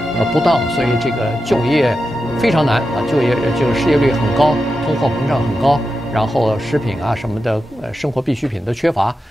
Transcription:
Already playing: A#2 C#3 F3 A#3 C#4 F4 C#5 F5
0.05 A#2
0.14 A#1 A#2 F3 A#3 C#4
0.24 A#2
0.33 A#2
0.42 A#2
0.52 A#2
0.63 A#2
0.72 A#2
0.80 A#1 A#2 F3 A#3 C#4
0.91 A#2
1.01 A#2
1.11 A#2
1.20 A#2
1.29 A#2
1.40 A#2
1.49 A#1 A#2 F3 A#3 C#4 A#4 C#5 A#5
1.59 A#2
1.71 A#2
1.81 A#2
1.91 A#2
2.01 A#2
2.11 A#2
2.22 A#1 A#2 F3 A#3 C#4 F4 A#4 C#5 A#5, tam-tam
2.30 A#2 A#3
2.37 A#2 C#4
2.43 A#2 C#5
2.49 A#2
2.56 A#2
2.63 A#2
2.69 A#2
2.76 A#2
2.83 A#2
2.89 A#2
2.96 A#2
3.02 A#2
3.08 A#2
3.14 A#2
3.20 A#2
3.27 A#2
3.34 A#2
3.41 A#2
3.47 A#2
3.53 A#2
3.59 A#2
3.66 A#2
3.73 A#2
3.79 A#2
3.86 A#2
3.92 A#2
3.99 A#2
4.05 A#2
4.12 A#2
4.18 A#2
4.25 A#2
4.31 A#2
4.38 A#2
4.44 A#2
4.51 A#2
4.57 A#2
4.63 A#2
4.69 A#2
4.76 A#2
4.82 A#2
4.89 A#2
4.95 A#2
5.02 A#2
5.08 A#2
5.14 A#2
5.21 A#2
5.27 A#2
5.33 A#2
5.40 A#2
5.47 A#2
5.53 A#2
5.60 A#2
5.66 A#2
5.73 A#2
5.80 A#2
5.86 A#2
5.93 A#2
6.00 A#2
6.06 A#2
6.13 A#2
6.20 A#2
6.26 A#2
6.33 A#2
6.39 A#2
6.45 A#2
6.52 A#2
6.58 A#2
6.65 A#2
6.71 A#2
6.77 A#2
6.84 A#2
6.91 A#2
6.97 A#2

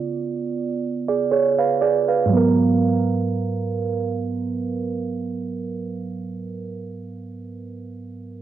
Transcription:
Already playing: C#3 B3 F4 D5
1.08 G#4 D5
1.31 G#4 C#5
1.59 B4 F5
1.81 G#4 D5
2.08 B4 F5
2.26 G#2 F#3
2.33 B3 A#4

